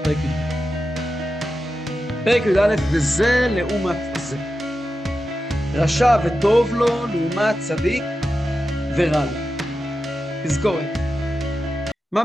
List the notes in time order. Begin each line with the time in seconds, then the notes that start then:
Already playing: B3 D#4
0.04 D#2 D#3, kick, ride
0.27 D#4
0.49 B3, ride
0.72 D#4
0.96 B3, snare, ride
1.19 D#4
1.41 D#3, snare, ride
1.65 D#4
1.87 B3, high tom, ride
2.10 D#4, mid tom
2.32 B3, mid tom, ride
2.55 D#4, floor tom
2.78 C#2 C#3, kick, crash
3.01 E4
3.23 C#4, ride
3.46 E4
3.69 C#4, ride
3.91 E4
4.13 C#3, snare, ride
4.38 E4
4.60 C#4, ride
4.83 E4
5.05 C#4, kick, ride
5.28 E4
5.51 C#2 C#3, kick, ride
5.74 E4
5.96 C#4, ride
6.19 E4
6.40 C#4, snare, ride
6.63 E4
6.85 C#3, snare, ride
7.09 E4
7.31 C#4, ride
7.53 E4
7.76 C#4, kick, ride
7.99 E4
8.22 C#2 C#3, kick, ride
8.45 E4
8.68 C#4, ride
8.90 E4
9.12 C#4, ride
9.35 E4
9.59 C#3, snare, ride
9.81 E4
10.04 C#4, ride
10.28 E4
10.50 C#4, kick, ride
10.73 E4
10.95 C#2 C#3, kick, ride
11.19 E4
11.41 C#4, ride
11.64 E4
11.86 C#4, snare, ride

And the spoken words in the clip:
פרק י"ב. פרק י"א, וזה לעומת זה. רשע וטוב לו לעומת צדיק ורע לו. תזכורת, מה